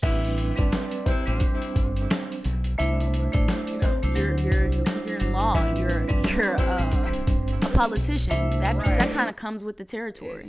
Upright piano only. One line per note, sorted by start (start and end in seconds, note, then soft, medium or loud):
0.03 0.55 E4 medium
0.03 0.55 E5 loud
0.58 1.04 D4 medium
0.58 1.04 D5 medium
1.06 1.58 C4 medium
1.06 1.58 C5 medium
2.78 3.30 E4 medium
2.78 3.30 E5 loud
3.33 3.80 D4 medium
3.33 3.79 D5 medium
3.84 4.35 C4 medium
3.84 4.34 C5 medium
5.55 6.07 E4 medium
5.55 6.06 E5 loud
6.08 6.55 D4 medium
6.08 6.55 D5 medium
6.58 7.10 C4 medium
6.58 7.10 C5 medium
8.31 8.83 E4 medium
8.31 8.82 E5 loud
8.86 9.30 D4 medium
8.86 9.30 D5 medium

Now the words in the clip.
She she's done things that's definitely hurt the community as well. But you know, you're you're in, you're in law. You're you're uh, a politician. That that kind of comes with the territory.